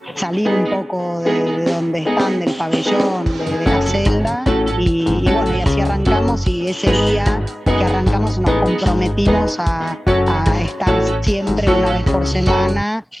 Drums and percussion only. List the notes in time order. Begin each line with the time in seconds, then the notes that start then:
1.66 snare
2.20 snare
2.47 snare
2.73 snare
3.00 snare
3.26 kick, crash
3.47 closed hi-hat
3.66 kick, closed hi-hat
3.86 closed hi-hat
4.05 kick, cross-stick, closed hi-hat
4.27 closed hi-hat
4.46 kick, cross-stick, closed hi-hat
4.67 closed hi-hat
4.86 kick, closed hi-hat
5.07 closed hi-hat
5.27 kick, closed hi-hat
5.46 closed hi-hat
5.66 kick, cross-stick, closed hi-hat
5.85 closed hi-hat
6.05 kick, closed hi-hat
6.28 closed hi-hat
6.46 kick, closed hi-hat
6.67 closed hi-hat
6.87 kick, closed hi-hat
7.07 closed hi-hat
7.26 kick, cross-stick, closed hi-hat
7.47 closed hi-hat
7.66 kick, closed hi-hat
7.87 closed hi-hat
8.06 kick, closed hi-hat
8.27 closed hi-hat
8.46 kick, closed hi-hat
8.66 closed hi-hat
8.86 kick, cross-stick, closed hi-hat
9.06 closed hi-hat
9.25 kick, closed hi-hat
9.48 closed hi-hat
9.66 kick, closed hi-hat
9.87 closed hi-hat
10.07 kick, closed hi-hat
10.26 closed hi-hat
10.46 kick, cross-stick, closed hi-hat
10.68 closed hi-hat
10.87 kick, closed hi-hat
11.08 closed hi-hat
11.27 kick, closed hi-hat
11.47 closed hi-hat
11.67 kick, closed hi-hat
11.86 closed hi-hat
12.06 kick, cross-stick, closed hi-hat
12.26 closed hi-hat
12.46 kick, closed hi-hat
12.69 closed hi-hat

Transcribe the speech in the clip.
salir un poco de, donde están, del pabellón, de, la celda. Y, bueno, y así arrancamos y ese día que arrancamos nos comprometimos a, estar siempre una vez por semana